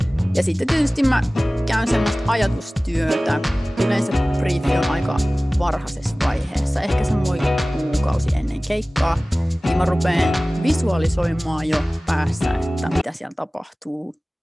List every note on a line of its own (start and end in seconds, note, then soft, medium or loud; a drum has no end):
0.00 0.19 A#1 medium
0.00 1.32 A#3 medium
0.00 1.33 E4 medium
0.00 1.34 G#4 medium
0.00 1.35 C#5 medium
0.00 1.36 D#5 loud
0.00 kick medium
0.00 cabasa soft
0.18 0.60 F#2 medium
0.18 mid tom medium
0.18 cabasa soft
0.35 cabasa medium
0.54 cabasa soft
0.69 0.92 A#1 medium
0.69 kick loud
0.69 clap loud
0.69 cabasa soft
0.89 cabasa soft
1.04 1.27 A#1 medium
1.04 cabasa medium
1.22 mid tom medium
1.22 cabasa soft
1.36 1.81 A#1 medium
1.36 1.86 A#3 medium
1.36 1.86 E4 medium
1.36 1.87 G#4 medium
1.36 1.87 C#5 medium
1.36 1.87 D#5 medium
1.36 kick loud
1.36 cabasa soft
1.57 cabasa soft
1.72 cabasa medium
1.87 3.05 A#3 medium
1.87 3.06 E4 medium
1.91 2.01 A#1 medium
1.91 3.07 G#4 medium
1.91 3.08 C#5 medium
1.91 3.09 D#5 loud
1.91 cabasa soft
2.07 kick medium
2.07 clap loud
2.07 cabasa soft
2.25 mid tom medium
2.25 cabasa soft
2.42 2.54 A#1 medium
2.42 cabasa medium
2.61 cabasa soft
2.76 kick loud
2.76 cabasa soft
2.95 3.05 A#1 medium
2.95 cabasa soft
3.08 3.75 A#3 medium
3.08 3.75 E4 medium
3.08 3.76 G#4 medium
3.08 3.76 C#5 medium
3.08 3.77 D#5 medium
3.08 cabasa medium
3.29 mid tom medium
3.29 cabasa soft
3.45 3.68 F#1 medium
3.45 kick medium
3.45 clap loud
3.45 cabasa soft
3.65 cabasa soft
3.77 4.03 A#2 loud
3.77 4.09 A#3 medium
3.77 4.10 E4 medium
3.77 4.10 G#4 medium
3.77 4.10 C#5 medium
3.77 4.11 D#5 medium
3.77 cabasa medium
3.99 cabasa soft
4.11 4.57 C#2 medium
4.11 4.61 C#3 medium
4.11 4.62 C#4 medium
4.11 4.62 F#4 medium
4.11 4.63 B4 medium
4.11 4.63 D#5 medium
4.11 kick medium
4.15 cabasa soft
4.34 cabasa soft
4.49 cabasa medium
4.63 4.77 C#2 medium
4.63 6.84 C#3 medium
4.63 6.85 C#4 medium
4.68 6.86 F#4 medium
4.68 6.87 B4 medium
4.68 6.88 D#5 loud
4.68 cabasa soft
4.83 kick medium
4.83 clap medium
4.83 cabasa soft
5.02 mid tom medium
5.02 cabasa soft
5.18 5.71 C#2 medium
5.18 cabasa medium
5.37 cabasa soft
5.52 kick loud
5.52 cabasa soft
5.71 6.12 G#1 medium
5.71 cabasa soft
5.87 cabasa medium
6.06 mid tom medium
6.06 cabasa soft
6.21 6.44 C#2 medium
6.21 kick loud
6.21 clap loud
6.21 cabasa soft
6.41 cabasa soft
6.55 6.78 C#2 medium
6.55 cabasa medium
6.75 cabasa soft
6.88 7.32 C#2 loud
6.88 7.37 C#3 medium
6.88 7.38 C#4 medium
6.88 6.91 E4 medium
6.88 7.39 F#4 medium
6.88 7.39 B4 medium
6.88 7.39 D#5 medium
6.88 kick medium
6.88 cabasa soft
7.09 mid tom medium
7.09 cabasa soft
7.25 cabasa medium
7.39 9.27 C#3 medium
7.39 9.28 C#4 medium
7.39 7.46 E4 medium
7.43 7.53 C#2 medium
7.43 9.30 F#4 medium
7.43 9.30 B4 medium
7.43 9.31 D#5 loud
7.43 cabasa soft
7.59 kick loud
7.59 clap loud
7.59 cabasa soft
7.79 cabasa soft
7.93 8.46 C#2 medium
7.93 cabasa medium
8.12 mid tom medium
8.12 cabasa soft
8.28 kick loud
8.28 cabasa soft
8.46 8.88 G#1 medium
8.46 cabasa soft
8.63 cabasa medium
8.82 cabasa soft
8.97 9.20 C#2 medium
8.97 kick loud
8.97 clap loud
8.97 cabasa soft
9.15 mid tom medium
9.15 cabasa soft
9.32 9.55 E2 medium
9.32 cabasa medium
9.50 cabasa soft
9.64 10.09 E2 medium
9.64 10.13 E3 medium
9.64 10.14 C#4 medium
9.64 10.14 F#4 medium
9.64 10.15 G#4 medium
9.64 10.15 E5 medium
9.64 kick loud
9.64 cabasa soft
9.85 cabasa soft
10.01 cabasa medium
10.15 10.29 E2 medium
10.15 12.36 E3 medium
10.15 12.37 C#4 medium
10.15 12.38 F#4 medium
10.19 12.39 G#4 medium
10.19 12.40 E5 loud
10.19 mid tom medium
10.19 cabasa soft
10.35 kick loud
10.35 clap loud
10.35 cabasa soft
10.54 cabasa soft
10.70 11.23 E2 loud
10.70 cabasa medium
10.89 cabasa soft
11.04 kick loud
11.04 cabasa soft
11.23 11.64 B1 medium
11.23 mid tom medium
11.23 cabasa soft
11.39 cabasa medium
11.58 cabasa soft
11.73 11.96 E2 medium
11.73 kick loud
11.73 clap loud
11.73 cabasa soft
11.93 cabasa soft
12.08 12.31 E2 medium
12.08 cabasa medium
12.27 mid tom medium
12.27 cabasa soft
12.41 12.84 E2 medium
12.41 12.90 E3 medium
12.41 12.90 C#4 medium
12.41 12.91 F#4 medium
12.41 12.91 G#4 medium
12.41 12.92 E5 medium
12.41 kick loud
12.41 cabasa soft
12.62 cabasa soft
12.78 cabasa medium
12.91 13.02 E2 loud
12.91 13.02 E3 medium
12.91 13.02 C#4 medium
12.91 13.02 F#4 medium
12.96 13.02 G#4 medium
12.96 cabasa soft